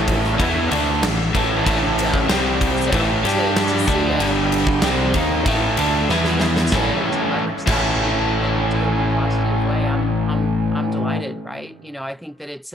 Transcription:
0.00 0.36 A1 loud
0.00 0.38 A2 medium
0.00 0.37 E3 medium
0.00 0.39 A3 loud
0.00 2.27 E4 medium
0.00 2.27 A4 medium
0.00 2.27 C#5 medium
0.00 2.28 E5 medium
0.08 kick medium
0.08 ride medium
0.24 snare soft
0.38 0.69 E2 medium
0.38 0.70 E3 loud
0.38 0.70 B3 medium
0.38 0.70 E4 loud
0.38 kick loud
0.38 ride medium
0.70 1.01 D2 medium
0.70 1.01 D3 medium
0.70 1.02 A3 loud
0.70 1.02 D4 loud
0.70 ride medium
1.02 1.32 A1 medium
1.02 1.28 A2 medium
1.02 1.28 E3 medium
1.02 snare loud
1.02 ride loud
1.34 1.64 A1 medium
1.34 1.64 A2 medium
1.34 1.65 E3 medium
1.34 1.65 A3 medium
1.34 kick medium
1.34 ride medium
1.66 2.26 A1 loud
1.66 2.28 A2 medium
1.66 2.29 E3 medium
1.66 2.29 A3 loud
1.66 kick loud
1.66 ride loud
1.99 ride medium
2.14 kick medium
2.29 2.89 C2 loud
2.29 2.92 C3 medium
2.29 2.92 G3 medium
2.29 2.92 C4 medium
2.29 2.92 G4 medium
2.29 2.92 C5 medium
2.29 2.92 G5 medium
2.29 snare loud
2.29 ride loud
2.61 kick medium
2.61 ride medium
2.77 snare soft
2.92 3.22 A1 medium
2.92 3.23 A2 loud
2.92 3.23 E3 medium
2.92 3.23 A3 loud
2.92 kick loud
2.92 ride medium
3.23 3.84 G2 loud
3.23 3.86 G3 medium
3.23 3.87 D4 medium
3.23 3.88 D4 medium
3.23 3.87 G4 loud
3.23 3.88 G4 medium
3.23 3.87 D5 medium
3.23 3.88 G5 medium
3.23 ride medium
3.56 snare loud
3.56 ride loud
3.87 4.18 D2 medium
3.87 4.18 D3 medium
3.87 4.19 A3 medium
3.87 4.19 D4 medium
3.87 kick loud
3.87 ride medium
4.19 4.79 G1 loud
4.19 4.82 G2 medium
4.19 4.82 D3 medium
4.19 4.83 G3 loud
4.19 4.82 D4 medium
4.19 4.82 G4 medium
4.19 4.82 D5 medium
4.19 4.82 G5 medium
4.19 ride medium
4.52 ride medium
4.67 kick medium
4.82 5.12 C2 loud
4.82 5.14 C3 medium
4.82 5.14 G3 medium
4.82 5.14 C4 loud
4.82 6.09 A4 medium
4.82 snare loud
4.82 ride medium
5.14 5.44 D#2 medium
5.14 5.46 D#3 medium
5.14 5.46 A#3 loud
5.14 5.46 D#4 loud
5.14 kick medium
5.14 ride medium
5.46 5.76 A1 medium
5.46 5.77 A2 medium
5.46 5.78 E3 medium
5.46 5.77 A3 loud
5.46 kick loud
5.46 ride medium
5.77 6.08 D2 medium
5.77 6.09 D3 medium
5.77 6.09 A3 medium
5.77 6.10 D4 loud
5.77 ride medium
6.09 6.69 E2 loud
6.09 6.72 E3 medium
6.09 6.72 B3 medium
6.09 6.72 B3 loud
6.09 6.71 E4 medium
6.09 6.73 E4 loud
6.09 6.72 B4 medium
6.09 6.72 E5 medium
6.09 snare medium
6.25 snare medium
6.40 snare medium
6.56 snare medium
6.72 6.91 A1 medium
6.72 7.43 A2 medium
6.72 7.43 E3 medium
6.72 7.43 A3 medium
6.72 10.02 C#4 medium
6.72 7.43 C#4 medium
6.72 10.02 E4 medium
6.72 10.02 A4 medium
6.72 7.43 A4 medium
6.72 10.03 C#5 medium
6.72 kick loud
6.72 snare medium
6.76 7.44 E4 loud
7.66 10.72 A1 medium
7.66 11.16 A2 medium
7.66 11.17 E3 medium
7.66 11.19 A3 loud
7.66 11.19 C#4 loud
7.66 11.20 E4 loud
7.66 11.20 A4 loud
7.66 kick loud
7.66 crash medium

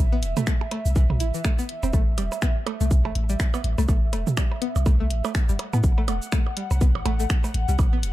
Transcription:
0.00 0.24 A1 loud
0.00 5.31 E5 medium
0.12 0.15 B3 loud
0.23 0.35 E1 medium
0.23 closed hi-hat medium
0.23 cabasa soft
0.37 0.39 A3 loud
0.37 closed hi-hat soft
0.37 mid tom medium
0.37 cabasa soft
0.37 percussion blips soft
0.47 0.53 A3 medium
0.47 finger snap medium
0.47 kick loud
0.47 cabasa medium
0.61 percussion blips medium
0.71 0.80 A3 medium
0.71 closed hi-hat medium
0.71 percussion blips soft
0.86 1.22 C2 loud
0.86 cabasa soft
0.96 1.01 E3 loud
0.96 kick loud
0.96 cabasa medium
1.10 mid tom medium
1.10 percussion blips soft
1.20 1.32 A1 medium
1.20 1.26 E4 medium
1.20 closed hi-hat medium
1.20 cabasa soft
1.34 1.40 E3 medium
1.34 cabasa soft
1.45 1.50 A3 medium
1.45 finger snap medium
1.45 kick medium
1.45 cabasa medium
1.45 percussion blips soft
1.59 1.63 B3 medium
1.59 cabasa medium
1.69 closed hi-hat medium
1.83 1.92 E1 loud
1.83 1.87 C4 medium
1.83 cabasa soft
1.83 percussion blips soft
1.93 2.19 A1 loud
1.93 2.02 A3 medium
1.93 kick loud
1.93 cabasa medium
1.93 percussion blips soft
2.18 2.30 E1 medium
2.18 2.23 G3 medium
2.18 closed hi-hat medium
2.18 cabasa soft
2.18 percussion blips soft
2.32 cabasa soft
2.32 percussion blips soft
2.42 2.46 B3 loud
2.42 finger snap loud
2.42 kick loud
2.42 cabasa medium
2.66 2.70 A3 loud
2.66 closed hi-hat medium
2.66 percussion blips medium
2.66 percussion blips soft
2.81 3.07 C2 loud
2.81 2.85 A3 medium
2.81 cabasa soft
2.91 kick loud
2.91 cabasa medium
3.05 3.14 G1 medium
3.05 3.11 A3 medium
3.05 percussion blips medium
3.05 percussion blips soft
3.15 3.36 A1 loud
3.15 closed hi-hat medium
3.29 3.34 G3 medium
3.29 cabasa soft
3.40 finger snap loud
3.40 kick loud
3.40 cabasa medium
3.40 percussion blips soft
3.54 3.56 B3 loud
3.54 cabasa medium
3.54 percussion blips medium
3.64 3.76 A1 medium
3.64 closed hi-hat medium
3.78 3.87 C2 loud
3.78 3.81 A3 loud
3.78 cabasa soft
3.78 percussion blips soft
3.88 4.14 A1 loud
3.88 3.94 A3 medium
3.88 kick loud
3.88 cabasa medium
3.88 percussion blips soft
4.13 4.25 E1 medium
4.13 4.21 A3 medium
4.13 closed hi-hat loud
4.13 cabasa soft
4.13 percussion blips soft
4.27 mid tom medium
4.27 cabasa soft
4.37 4.43 G3 medium
4.37 finger snap loud
4.37 kick loud
4.37 cabasa medium
4.37 percussion blips medium
4.51 percussion blips soft
4.62 4.65 B3 loud
4.62 closed hi-hat medium
4.76 5.12 C2 loud
4.76 cabasa soft
4.76 percussion blips soft
4.86 4.89 A3 loud
4.86 kick loud
4.86 cabasa medium
4.86 percussion blips soft
5.00 5.04 A3 medium
5.10 5.22 A1 medium
5.10 closed hi-hat medium
5.16 8.12 F#5 medium
5.25 5.31 A3 medium
5.25 cabasa soft
5.25 percussion blips medium
5.25 percussion blips soft
5.35 finger snap loud
5.35 kick loud
5.35 cabasa medium
5.49 5.58 G1 loud
5.49 5.53 G3 medium
5.49 cabasa soft
5.59 closed hi-hat medium
5.59 percussion blips soft
5.73 5.82 A2 medium
5.73 5.76 B3 loud
5.73 cabasa soft
5.73 percussion blips medium
5.84 6.09 A1 loud
5.84 kick loud
5.84 cabasa medium
5.98 6.00 A3 loud
5.98 percussion blips soft
6.08 6.20 E1 medium
6.08 6.14 A3 medium
6.08 closed hi-hat loud
6.08 cabasa soft
6.08 percussion blips medium
6.22 cabasa soft
6.32 6.41 A3 medium
6.32 finger snap medium
6.32 kick loud
6.32 cabasa medium
6.32 percussion blips soft
6.47 percussion blips soft
6.57 6.62 G3 medium
6.57 closed hi-hat loud
6.71 6.97 C2 loud
6.71 cabasa soft
6.71 percussion blips soft
6.81 6.85 B3 loud
6.81 kick loud
6.81 cabasa soft
6.95 7.04 G1 medium
6.95 percussion blips medium
7.06 7.27 A1 loud
7.06 7.09 A3 loud
7.06 closed hi-hat medium
7.06 percussion blips medium
7.06 percussion blips soft
7.20 7.24 A3 medium
7.20 cabasa soft
7.30 finger snap medium
7.30 kick loud
7.30 cabasa medium
7.30 percussion blips soft
7.44 7.50 A3 medium
7.44 cabasa soft
7.44 percussion blips soft
7.54 7.66 A1 medium
7.54 closed hi-hat medium
7.68 7.77 C2 loud
7.68 7.73 G3 medium
7.68 cabasa soft
7.79 8.05 A1 loud
7.79 kick loud
7.79 cabasa soft
7.79 percussion blips medium
7.79 percussion blips soft
7.93 7.95 B3 loud
8.03 8.12 E1 medium
8.03 closed hi-hat loud
8.03 cabasa soft

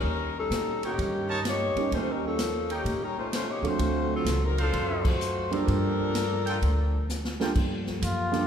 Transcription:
0.00 0.47 D#2 medium
0.00 0.34 G3 medium
0.00 0.34 C#4 medium
0.00 0.34 D#4 medium
0.00 0.34 A#4 medium
0.38 0.84 G3 medium
0.38 0.83 C#4 medium
0.38 0.84 D#4 medium
0.38 0.83 A4 medium
0.50 0.94 A#2 medium
0.50 snare medium
0.50 hi-hat pedal medium
0.50 ride medium
0.83 1.42 D#3 medium
0.83 1.42 A#3 medium
0.83 1.42 C#4 medium
0.83 1.26 D#4 medium
0.83 1.42 G4 medium
0.83 1.26 A#4 medium
0.83 1.27 C#5 medium
0.83 1.26 G5 medium
0.83 ride soft
0.98 1.72 G2 medium
0.98 kick soft
0.98 ride medium
1.29 1.40 D#4 medium
1.29 1.40 A#4 medium
1.29 1.40 C#5 medium
1.29 1.40 A5 loud
1.45 1.90 A#3 medium
1.45 1.89 D#4 medium
1.45 1.90 G4 medium
1.45 1.90 C#5 loud
1.45 snare medium
1.45 hi-hat pedal medium
1.45 ride medium
1.75 2.35 G3 medium
1.75 2.35 A#3 soft
1.75 2.35 C#4 medium
1.75 2.36 D#4 medium
1.75 2.36 A#4 medium
1.75 muted upright bass stroke soft
1.75 ride soft
1.92 2.81 D#2 medium
1.92 2.08 A3 medium
1.92 2.08 C#4 medium
1.92 2.08 F4 medium
1.92 2.08 C5 loud
1.92 kick soft
1.92 ride medium
2.08 2.24 G3 medium
2.08 2.24 C#4 medium
2.08 2.24 D#4 medium
2.08 2.10 A4 medium
2.08 2.24 A#4 medium
2.26 2.71 F3 medium
2.26 2.71 A#3 medium
2.26 2.71 C#4 medium
2.26 2.71 A4 medium
2.39 snare medium
2.39 hi-hat pedal medium
2.39 ride medium
2.70 3.02 D#3 medium
2.70 3.02 A#3 medium
2.70 3.02 C#4 medium
2.70 3.29 D#4 medium
2.70 3.02 G4 medium
2.70 3.29 A#4 medium
2.70 3.29 C#5 medium
2.70 3.29 G5 medium
2.70 ride soft
2.85 3.59 A#2 medium
2.85 kick soft
2.85 ride medium
3.03 3.18 G3 medium
3.03 3.18 C#4 medium
3.03 3.17 D#4 medium
3.03 3.18 A#4 medium
3.19 3.32 A3 medium
3.19 3.32 C#4 medium
3.19 3.32 F4 medium
3.19 3.32 C5 medium
3.33 3.48 A3 medium
3.33 3.48 C#4 medium
3.33 3.48 F4 medium
3.33 3.48 C5 loud
3.33 snare medium
3.33 hi-hat pedal medium
3.33 ride medium
3.50 3.65 A#3 medium
3.50 3.65 D#4 medium
3.50 3.65 G4 medium
3.50 3.65 C#5 medium
3.62 3.77 D#2 medium
3.62 4.22 F#3 medium
3.62 4.22 C4 soft
3.62 4.23 D4 medium
3.62 4.23 A4 medium
3.62 4.23 F5 soft
3.62 ride soft
3.67 4.12 A3 medium
3.67 4.12 F4 medium
3.67 4.12 F#4 medium
3.67 4.12 C5 loud
3.79 4.22 D2 medium
3.79 kick soft
3.79 ride medium
4.15 4.42 F#3 medium
4.15 4.42 C4 medium
4.15 4.42 F4 medium
4.15 4.42 A4 medium
4.25 4.69 C#2 medium
4.25 snare medium
4.25 hi-hat pedal medium
4.25 ride medium
4.43 4.58 F#3 medium
4.43 4.58 C4 medium
4.43 4.59 D#4 medium
4.43 4.58 A#4 medium
4.58 5.06 F#3 medium
4.58 5.06 C4 medium
4.58 5.17 D4 medium
4.58 5.17 F4 medium
4.58 5.06 F4 medium
4.58 5.06 A4 medium
4.58 5.17 C5 medium
4.58 5.17 F5 medium
4.58 ride soft
4.73 5.63 F#2 medium
4.73 kick soft
4.73 ride soft
5.05 5.53 A3 medium
5.05 5.53 F4 medium
5.05 5.53 F#4 medium
5.05 5.53 C5 medium
5.05 kick medium
5.05 crash medium
5.21 hi-hat pedal medium
5.51 7.40 F3 medium
5.51 6.10 G3 medium
5.51 6.10 A#3 medium
5.51 6.11 D4 medium
5.51 7.40 D4 medium
5.51 6.11 F4 medium
5.51 7.39 A4 medium
5.51 7.40 A#4 medium
5.51 6.11 C5 medium
5.51 ride soft
5.68 6.57 G2 medium
5.68 kick soft
5.68 ride medium
6.15 snare medium
6.15 hi-hat pedal medium
6.15 ride medium
6.46 6.56 F4 medium
6.46 6.56 A4 medium
6.46 6.56 A#4 medium
6.46 6.56 G5 medium
6.46 ride soft
6.62 7.51 D2 medium
6.62 kick soft
6.62 ride medium
7.09 snare soft
7.09 hi-hat pedal medium
7.25 snare medium
7.40 7.55 G3 medium
7.40 7.55 A#3 medium
7.40 7.55 D4 medium
7.40 7.50 F4 medium
7.40 7.55 F4 medium
7.40 7.50 A4 medium
7.40 7.55 A4 medium
7.40 7.50 A#4 medium
7.40 7.50 G5 medium
7.40 snare medium
7.55 8.00 G2 medium
7.55 8.46 F3 medium
7.55 8.46 A#3 medium
7.55 8.46 G4 medium
7.55 8.46 A4 medium
7.55 kick medium
7.55 crash medium
7.87 snare soft
8.02 8.46 F#2 medium
8.02 8.46 F4 medium
8.02 kick soft
8.02 hi-hat pedal medium
8.02 ride medium
8.32 8.46 G3 medium
8.32 8.46 A#3 medium
8.32 8.46 D4 medium
8.32 8.46 F4 medium
8.32 8.46 A4 medium
8.32 snare soft
8.32 ride soft

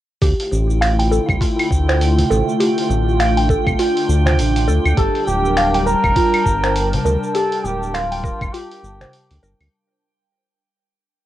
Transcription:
0.21 0.34 D2 medium
0.21 4.93 D3 medium
0.21 4.93 A3 medium
0.21 2.57 E4 medium
0.21 4.93 F4 medium
0.21 0.80 G4 medium
0.21 9.74 G5 medium
0.21 kick loud
0.21 open hi-hat medium
0.21 shaker soft
0.40 open hi-hat soft
0.52 1.20 A1 medium
0.52 darbuka ka soft
0.52 shaker medium
0.70 shaker soft
0.81 0.92 F5 loud
0.81 finger snap medium
0.81 open hi-hat medium
0.81 shaker soft
0.99 1.10 G5 medium
0.99 open hi-hat soft
1.11 1.28 A4 medium
1.11 darbuka ka medium
1.11 shaker medium
1.29 1.37 C2 medium
1.29 kick loud
1.29 claves medium
1.29 shaker soft
1.41 1.58 F4 medium
1.41 kick medium
1.41 open hi-hat medium
1.41 shaker soft
1.59 open hi-hat soft
1.59 claves medium
1.71 2.24 D2 medium
1.71 kick medium
1.71 shaker medium
1.88 1.96 C5 medium
1.88 finger snap medium
1.88 open hi-hat soft
1.88 darbuka ka medium
1.88 shaker soft
2.01 open hi-hat medium
2.01 shaker soft
2.18 open hi-hat soft
2.18 darbuka ka medium
2.18 darbuka dum medium
2.18 shaker soft
2.30 2.42 A1 medium
2.30 2.47 A4 medium
2.30 darbuka ka soft
2.30 darbuka tek medium
2.30 shaker medium
2.49 shaker soft
2.60 9.69 D4 medium
2.60 3.18 G4 medium
2.60 open hi-hat medium
2.60 shaker soft
2.78 open hi-hat soft
2.90 3.57 A1 medium
2.90 darbuka ka medium
2.90 shaker medium
3.08 shaker soft
3.20 3.30 F5 loud
3.20 finger snap medium
3.20 open hi-hat medium
3.20 shaker soft
3.37 3.48 G5 medium
3.37 open hi-hat soft
3.49 3.66 A4 medium
3.49 kick loud
3.49 darbuka ka medium
3.49 shaker medium
3.66 3.75 C2 loud
3.66 kick medium
3.66 claves medium
3.66 shaker soft
3.79 3.96 F4 medium
3.79 open hi-hat medium
3.79 shaker soft
3.97 open hi-hat soft
4.09 4.40 D2 loud
4.09 shaker medium
4.26 4.33 C5 medium
4.26 finger snap medium
4.26 open hi-hat soft
4.26 darbuka dum medium
4.26 shaker soft
4.39 4.69 A1 medium
4.39 open hi-hat medium
4.39 shaker soft
4.56 open hi-hat soft
4.56 shaker soft
4.68 4.80 D2 medium
4.68 4.84 A4 medium
4.68 shaker medium
4.85 4.94 D2 medium
4.85 claves medium
4.85 shaker soft
4.97 5.09 G1 loud
4.97 9.69 G3 medium
4.97 5.56 G4 medium
4.97 5.25 A4 loud
4.97 9.69 A#4 medium
4.97 9.69 A5 medium
4.97 kick loud
4.97 open hi-hat medium
4.97 shaker soft
5.15 open hi-hat soft
5.27 5.95 D1 medium
5.27 5.83 G4 medium
5.27 darbuka ka soft
5.27 shaker medium
5.45 shaker soft
5.57 5.67 F5 loud
5.57 finger snap medium
5.57 open hi-hat medium
5.57 shaker soft
5.74 5.86 G5 medium
5.74 open hi-hat soft
5.86 6.03 A#4 medium
5.86 7.01 A#4 loud
5.86 darbuka ka medium
5.86 shaker medium
6.04 6.12 F1 loud
6.04 kick loud
6.04 claves medium
6.04 shaker soft
6.16 6.33 F4 medium
6.16 kick loud
6.16 open hi-hat medium
6.16 shaker soft
6.34 open hi-hat soft
6.34 claves medium
6.46 6.99 G1 medium
6.46 kick medium
6.46 shaker medium
6.63 6.71 C5 medium
6.63 finger snap medium
6.63 open hi-hat soft
6.63 darbuka ka medium
6.63 shaker soft
6.76 open hi-hat medium
6.76 shaker soft
6.93 open hi-hat soft
6.93 darbuka ka soft
6.93 darbuka dum loud
6.93 shaker soft
7.05 7.17 D2 medium
7.05 7.22 A#4 medium
7.05 darbuka ka soft
7.05 darbuka tek medium
7.05 shaker medium
7.23 shaker soft
7.35 7.93 G4 medium
7.35 7.66 A4 loud
7.35 open hi-hat medium
7.35 shaker soft
7.52 open hi-hat soft
7.64 8.32 D1 medium
7.64 7.96 G4 loud
7.64 darbuka ka soft
7.64 shaker medium
7.83 shaker soft
7.94 8.54 F4 medium
7.94 8.04 F5 loud
7.94 finger snap medium
7.94 open hi-hat medium
7.94 shaker soft
8.12 8.23 G5 medium
8.12 open hi-hat soft
8.24 8.41 A#4 medium
8.24 kick loud
8.24 darbuka ka medium
8.24 shaker medium
8.41 8.50 F1 loud
8.41 kick loud
8.41 claves medium
8.41 shaker soft
8.53 8.71 F4 medium
8.53 9.43 G4 medium
8.53 open hi-hat medium
8.53 shaker soft
8.72 open hi-hat soft
8.83 9.05 G1 loud
8.83 shaker medium
9.01 9.08 C5 medium
9.01 finger snap medium
9.01 open hi-hat soft
9.01 darbuka dum loud
9.01 shaker soft
9.13 open hi-hat medium
9.13 shaker soft
9.31 9.39 D2 loud
9.31 open hi-hat soft
9.31 shaker soft
9.43 9.55 G1 medium
9.43 9.60 A#4 medium
9.43 shaker medium
9.60 9.69 D2 loud
9.60 open hi-hat soft
9.60 claves medium
9.60 shaker soft

